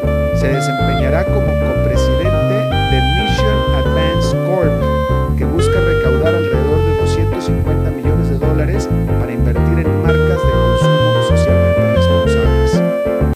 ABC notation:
X:1
M:4/4
L:1/16
Q:"Swing" 1/4=126
K:Fmix
V:1 name="Alto saxophone"
d4 f4 d4 d4 | c2 e4 g6 c4 | c4 d4 c4 z2 B2- | B4 B2 A8 z2 |
z16 | z4 B2 c4 c4 d2- | d4 c2 B2 A2 d4 z2 |]
V:2 name="Upright piano"
[CDFA]2 z [CDFA]2 z [CD=EFA]3 z [CDFA]2 z [CDFA]2 z | [CEGB]2 z [CEGB]2 z [CEGB]3 z [CEGB]2 z [CEGB]2 z | [CD^FA]2 z [CDFA]2 z [CDFA]3 z [CDFA]2 z [CDFA]2 z | [B,DFG]2 z [B,DFG]2 z [B,DFG]2 z2 [CEFA]2 z [CEFA]2 z |
[CEFA]2 z [CEFA]2 z [CEFA]2 z [CEFA]2 z [CEFA]3 z | [B,EFGB] z [B,EFGB]2 z [B,EFGB]2 z [B,EFGB] z [B,EFGB]2 z [B,EFGB]2 z | [A,CFAc] z [A,CFAc]2 z [A,CFAc]2 z [A,CFAc] z [A,CFAc]2 z [A,CFAc] [CD^FAc]2 |]
V:3 name="Fingered electric bass" clef=bass
D,,2 A,,,2 D,2 A,,,2 D,,2 C,,2 D,,2 _C,,2 | C,,2 G,,,2 C,2 G,,,2 C,,3 B,,, C,,2 _D,,2 | D,,2 A,,,2 D,2 A,,,2 D,,2 C,,2 D,,2 ^F,,,2 | G,,,2 D,,2 G,,2 D,,2 F,,,2 F,,,2 G,,, z A,,, F,,, |
F,,,2 z F,,, A,,,2 C,,4 A,,,2 G,,, z _D,, =D,, | E,,2 G,,2 E,,3 C,, B,,,2 E,2 B,,2 =E,,2 | F,,2 A,,2 F,,2 D,,2 C,,2 F,2 z2 D,,2 |]